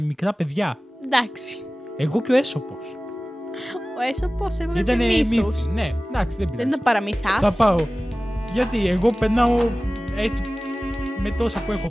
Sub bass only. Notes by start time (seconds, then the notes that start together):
4.18 A1
5.41 D2
5.90 D2
6.15 A1
6.39 D2
7.38 E1
7.62 E1
7.87 G1
7.99 A1
8.11 F#1
9.34 A1
9.83 B1
10.08 F#1
10.33 A1
11.31 C#2
11.56 F#1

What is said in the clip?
μικρά παιδιά. Εντάξει. Εγώ και ο Έσωπος. Ο Έσωπος έβγαζε Ήταν μύθους. μύθοι. Ναι, εντάξει, δεν Δεν πειράζει. ήταν παραμυθάς. Θα πάω. Γιατί εγώ περνάω έτσι με τόσα που έχω